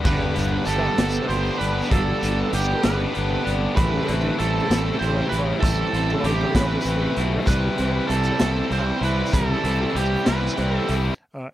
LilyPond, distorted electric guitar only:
\new Staff \with { instrumentName = "Distorted electric guitar" } { \time 6/8 \key g \major \tempo 4. = 65 <g, d g b d' g'>8 <g b d' g'>8 <g b d' g'>8 <g b d' g'>8 <g b d' g'>8 <g b d' g'>8 | <g, d g b d' g'>8 <g b d' g'>8 <g b d' g'>8 <g b d' g'>8 <g b d' g'>8 <g b d' g'>8 | <a, e a c' e'>8 <a c' e'>8 <e a c' e'>8 <a c' e'>8 <e a c' e'>8 <a c' e'>8 | <a, e a c' e'>8 <a c' e'>8 <e a c' e'>8 <a c' e'>8 <e a c' e'>8 <a c' e'>8 |
<c e g c' e'>8 <g c' e'>8 <e g c' e'>8 <g c' e'>8 <e g c' e'>8 <g c' e'>8 | <c e g c' e'>8 <g c' e'>8 <e g c' e'>8 <g c' e'>8 <e g c' e'>8 <g c' e'>8 | }